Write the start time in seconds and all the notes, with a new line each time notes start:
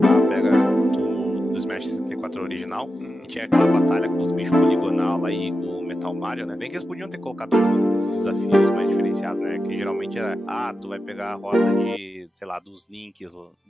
0.02 G3 B3 C4 E4 A4
0.52 G3 B3 C4 E4 A4
3.52 F3 C4 D4 E4 G#4
3.61 A4
4.52 F3 C4 D4 E4 A4
7.52 G3 A#3 D4 F4 A4
8.52 G3 A#3 D4 F4 G4
11.52 G3 A#3 D4 F4 A#4